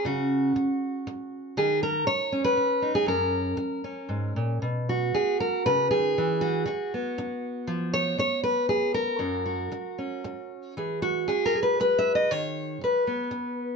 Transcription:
Already playing: steel-string acoustic guitar C#4
0.05 steel-string acoustic guitar C#3 F#4
0.56 muted steel-string acoustic guitar stroke
1.07 muted steel-string acoustic guitar stroke
1.57 steel-string acoustic guitar D#3 G#4
1.83 steel-string acoustic guitar A#4
2.07 steel-string acoustic guitar C#5, muted steel-string acoustic guitar stroke
2.32 steel-string acoustic guitar C#4
2.44 steel-string acoustic guitar B4
2.57 muted steel-string acoustic guitar stroke
2.82 steel-string acoustic guitar D#4
2.95 steel-string acoustic guitar G#4
3.06 steel-string acoustic guitar F#2 A#4
3.57 muted steel-string acoustic guitar stroke
3.84 steel-string acoustic guitar C#4
4.09 steel-string acoustic guitar G#2
4.36 steel-string acoustic guitar A#2
4.62 steel-string acoustic guitar B2
4.89 steel-string acoustic guitar F#4
5.14 steel-string acoustic guitar G#4, muted steel-string acoustic guitar stroke
5.40 steel-string acoustic guitar A#4
5.66 steel-string acoustic guitar C#3 B4
5.91 steel-string acoustic guitar D#3 G#4
6.18 steel-string acoustic guitar E3
6.41 steel-string acoustic guitar F#4
6.66 steel-string acoustic guitar F#4, muted steel-string acoustic guitar stroke
6.94 steel-string acoustic guitar B3
7.18 muted steel-string acoustic guitar stroke
7.67 steel-string acoustic guitar F3
7.94 steel-string acoustic guitar C#5
8.18 steel-string acoustic guitar C#5, muted steel-string acoustic guitar stroke
8.44 steel-string acoustic guitar B4
8.69 steel-string acoustic guitar G#4, muted steel-string acoustic guitar stroke
8.94 steel-string acoustic guitar A#4
9.19 steel-string acoustic guitar F#2 F#4
9.46 steel-string acoustic guitar F#4
9.72 muted steel-string acoustic guitar stroke
9.98 steel-string acoustic guitar C#4
10.24 muted steel-string acoustic guitar stroke
10.77 steel-string acoustic guitar E3 G#4
11.02 steel-string acoustic guitar F#4
11.28 steel-string acoustic guitar G#4, muted steel-string acoustic guitar stroke
11.46 steel-string acoustic guitar A#4
11.55 steel-string acoustic guitar G#4
11.63 steel-string acoustic guitar B4
11.80 steel-string acoustic guitar B4, muted steel-string acoustic guitar stroke
11.99 steel-string acoustic guitar E5
12.15 steel-string acoustic guitar D#5
12.31 steel-string acoustic guitar D#3 C#5
12.81 steel-string acoustic guitar B4, muted steel-string acoustic guitar stroke
13.07 steel-string acoustic guitar B3
13.31 muted steel-string acoustic guitar stroke

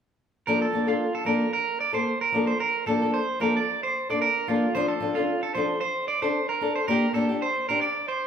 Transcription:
0.47 nylon-string guitar F3 A#3 D4 A4, clean electric guitar A#4
0.62 clean electric guitar A4
0.73 nylon-string guitar F3 A#3 D4 A4
0.87 nylon-string guitar A#3 D4 A4, clean electric guitar F4
1.15 clean electric guitar A4
1.25 nylon-string guitar F3 A#3 D4 A4, clean electric guitar A#4
1.53 clean electric guitar A#4
1.81 clean electric guitar D5
1.93 nylon-string guitar A#3 A4, clean electric guitar C5, muted nylon-string guitar stroke
2.21 clean electric guitar A#4
2.32 nylon-string guitar F3 A#3 D4 A4
2.47 clean electric guitar C5
2.60 clean electric guitar A#4
2.86 nylon-string guitar F3 A#3 D4 A4, clean electric guitar A4
3.02 nylon-string guitar A#3 D4 A4
3.14 clean electric guitar C5
3.40 nylon-string guitar F3 A#3 D4 A4, clean electric guitar A#4
3.57 clean electric guitar D5
3.83 clean electric guitar C5
4.10 nylon-string guitar A#3 D4 A4, clean electric guitar D5
4.22 clean electric guitar A#4
4.48 nylon-string guitar F3 A#3 D4 A4, clean electric guitar F4
4.75 nylon-string guitar F3 C4 D4, clean electric guitar C5, muted nylon-string guitar stroke
4.88 clean electric guitar A4
5.00 nylon-string guitar F3 C4 D4 A4
5.15 nylon-string guitar D4 A4, clean electric guitar F4
5.19 nylon-string guitar C4
5.43 clean electric guitar A4
5.55 nylon-string guitar F3 C4 D4 A4, clean electric guitar C5
5.81 clean electric guitar C5
6.08 clean electric guitar D5
6.22 nylon-string guitar C4 D4 A4, clean electric guitar C5
6.49 clean electric guitar A#4
6.61 nylon-string guitar C4 D4 A4
6.76 clean electric guitar C5
6.88 nylon-string guitar A#3 D4 G4, clean electric guitar A#4
7.13 nylon-string guitar A#3 D4 G4, clean electric guitar A4
7.29 nylon-string guitar D4 G4
7.42 clean electric guitar C5
7.69 nylon-string guitar D4 G4, clean electric guitar A#4
7.81 clean electric guitar D5
8.08 clean electric guitar C5

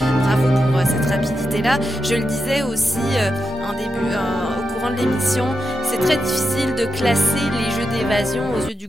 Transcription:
Already playing: double bass section C2, harp C3 C4 D#4 G4, cello section C3, viola section G3 D#4, french horn section C4 G4, clarinet C4, violin section A4 A5, trumpet section D#5, oboe F5, flute D#6
0.31 french horn section C4 G4, clarinet C4, violin section G4 G5, trumpet section D#5, oboe D#5, flute D#6
0.66 harp D3
0.71 harp A#3
0.75 harp D4
0.80 harp G4, violin section D#5
0.84 double bass section D2, timpani D3, cello section D3, viola section A#3, clarinet A#3, french horn section A#3 G4, violin section D#4, oboe C5, trumpet section D5, flute G6
1.36 clarinet A#3, french horn section A#3 G4, violin section D4 D5, oboe A#4, trumpet section D5, flute G6
1.71 harp D3
1.76 harp A3
1.80 harp D4
1.85 harp F#4, flute F#6
1.89 viola section F#3 A3, clarinet A3, french horn section A3 F#4, trumpet section D5
2.77 harp G2
2.81 harp A#3
2.86 harp D4
2.90 viola section A#3, clarinet A#3, harp G4, violin section G5
2.94 double bass section G1, cello section G2, viola section G3, french horn section A#3 G4, violin section G4, oboe D5, trumpet section D5, flute G6
3.44 clarinet A#3, violin section A#4 A#5, oboe G5, flute G6
3.96 cello section D2, double bass section D2, viola section G3 A#3, violin section A4 A5, oboe F5
4.47 clarinet A#3, violin section G4 G5, oboe D5, flute G6
4.80 harp G2
4.84 harp A3
4.89 harp C4
4.94 harp F#4
4.98 double bass section G1, cello section G2, viola section F#3 C4, french horn section A3 F#4, clarinet C4, violin section D4 D5, oboe A4, trumpet section C5, flute F#6
5.48 clarinet C4, violin section F#4 F#5, oboe D5, flute F#6
5.97 double bass section G1, cello section G2, viola section F#3 C4, clarinet C4, violin section D4 D5, oboe A4, flute F#6
6.48 clarinet C4, violin section C4 C5, oboe A4, flute F#6
6.82 harp G2
6.86 harp G3
6.90 harp A#3
6.95 clarinet A#3, harp G4
6.99 double bass section G1, cello section G2, french horn section G3 G4, viola section G3 A#3, violin section D4 D5, trumpet section A#4, oboe A#4, flute G6
7.48 violin section F4 F5, oboe D5
7.82 harp C3
7.87 harp G3
7.91 harp C4
7.95 harp G4
8.00 double bass section C2, cello section C3, french horn section G3 G4, viola section G3 C4, clarinet C4, violin section D#4 D#5, oboe C5, trumpet section C5, flute G6
8.33 harp D3
8.38 harp F#3
8.42 harp C4
8.47 harp D#4, violin section D5
8.51 double bass section D2, cello section D3, viola section F#3 C4, french horn section F#3 D#4, clarinet C4, violin section D4, oboe A4, trumpet section C5, flute D#6

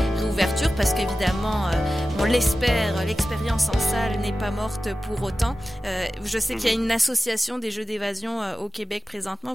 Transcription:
Already playing: upright piano D5
0.00 fingered electric bass A1, upright piano A2 E4 G4 A4 C#5 G5
0.22 ride
0.41 fingered electric bass C#2, upright piano E4 G4 A4 C#5 G5, snare, ride
0.64 kick, ride
0.83 fingered electric bass A1, upright piano E4 G4 A4 C#5 F#5, kick, ride
1.08 upright piano F#5 B5, ride
1.27 fingered electric bass F#1, upright piano G5 C#6, kick, snare, ride
1.52 fingered electric bass C#2, upright piano E5 A5, ride
1.72 fingered electric bass D2, upright piano D3 E4 A4 C5 D5 F#5, kick, ride
1.98 ride
2.09 snare
2.19 fingered electric bass C2, upright piano E4 A4 C5 D5 A5, snare, ride
2.46 kick, snare, ride
2.67 fingered electric bass E2, upright piano E4 A4 C5 D5 E5, kick, ride
2.97 ride
3.19 fingered electric bass D2, upright piano A5 D6, kick, snare, ride
3.49 upright piano E5 A5, kick, ride
3.71 fingered electric bass G1, upright piano G2 B3 G4 A4, kick, crash
3.76 upright piano F#5
5.17 mid tom
5.30 floor tom
5.42 kick

